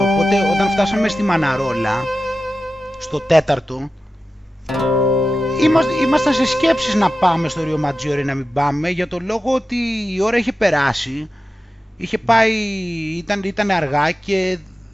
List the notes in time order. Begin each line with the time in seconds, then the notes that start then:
Already playing: G3 G5
0.96 D#5
1.09 C5
4.69 C3
4.74 G3
4.79 C4 C5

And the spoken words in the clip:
Οπότε όταν φτάσαμε στη Μαναρόλα, στο τέταρτο, ήμασταν σε σκέψεις να πάμε στο Ρίο Ματζιόρι να μην πάμε, για το λόγο ότι η ώρα είχε περάσει, είχε πάει, ήταν, ήταν αργά και